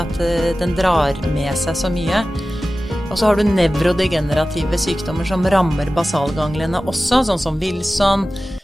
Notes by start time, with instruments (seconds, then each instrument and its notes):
Already playing: clean electric guitar F2 C3 D#3 G#3, upright piano D#3 G#3 A#3 C4 A#4 C5
0.09 analog synth bass F1, clean electric guitar D#3 G#3 C4 F4, kick, ride
0.24 ride, shaker
0.37 analog synth bass F1, clean electric guitar D#3 G#3 C4 F4, upright piano A#3 A#4, snare, ride
0.41 shaker
0.52 ride, shaker
0.67 analog synth bass F1, clean electric guitar D#3 G#3 C4 F4, kick, ride, shaker
0.81 snare, ride, shaker
0.95 analog synth bass F1, upright piano G#3 G#4, kick, ride, shaker
1.09 ride, shaker
1.22 analog synth bass F1, upright piano D#3 G#3 C4 C5, clean electric guitar D#3 G#3 C4 F4, kick, ride, shaker
1.37 ride, shaker
1.50 analog synth bass F1, clean electric guitar D#3 G#3 C4 F4, upright piano C4 C5, snare, ride, shaker
1.65 ride, shaker
1.78 analog synth bass F1, ride
1.93 ride, shaker
2.06 analog synth bass A#1, clean electric guitar A#2 F3 G#3 C#4 G#4, upright piano C#3 G#3 C#4 C5 C#5, kick, ride, shaker
2.22 shaker
2.34 analog synth bass A#1, clean electric guitar G#3 C#4 G#4, kick, ride
2.49 ride, shaker
2.62 analog synth bass A#1, clean electric guitar F3 G#3 C#4 G#4, snare, ride, shaker
2.77 ride, shaker
2.90 analog synth bass A#1, clean electric guitar G#3 C#4 G#4, upright piano A#3 A#4, kick, ride, shaker
3.05 snare, ride, shaker
3.19 analog synth bass A#1, upright piano A#3 A#4, ride, shaker
3.34 ride, shaker
3.46 analog synth bass A#1, upright piano G#3 G#4, clean electric guitar G#3 C#4 G#4, kick, ride, shaker
3.60 ride, shaker
3.74 analog synth bass A#1, clean electric guitar F3 G#3 C#4 G#4, upright piano C#4 C#5, snare, ride, shaker
3.90 ride, shaker
4.04 analog synth bass A#1, kick, ride
4.19 ride, shaker
4.31 analog synth bass G#1, clean electric guitar G#2 D#3 F#3 G#3 C4 G#4, upright piano D#4 D#5, kick, ride, shaker
4.46 ride, shaker
4.59 analog synth bass G#1, upright piano F#3 A#3 C4 A#4, clean electric guitar F#3 G#3 C4 G#4, kick, ride
4.73 ride, shaker
4.86 analog synth bass G#1, clean electric guitar F#3 G#3 C4 G#4, upright piano G#3 G#4, snare, ride, shaker
5.01 ride, shaker
5.15 analog synth bass G#1, clean electric guitar F#3 G#3 C4 G#4, kick, ride, shaker
5.29 snare, ride, shaker
5.43 analog synth bass G#1, upright piano F#3 F#4, kick, snare, ride, shaker
5.58 ride, shaker
5.71 analog synth bass G#1, clean electric guitar F#3 G#3 C4 G#4, snare, ride, shaker
5.85 ride, shaker
5.99 analog synth bass G#1, clean electric guitar F#3 G#3 C4 G#4, snare, ride, shaker
6.13 snare, ride, shaker
6.27 analog synth bass G#1, snare, open hi-hat, ride
6.41 snare, ride, shaker
6.55 analog synth bass F1, upright piano A#3 A#4
6.83 analog synth bass F1, upright piano D#3 G#3 C4
7.11 analog synth bass F1, upright piano G#3 G#4
7.39 analog synth bass F1
7.66 analog synth bass F1, upright piano G#3 G#4
7.95 analog synth bass F1, upright piano D#3 G#3 C4
8.22 analog synth bass F1, upright piano C4 C5
8.51 analog synth bass F1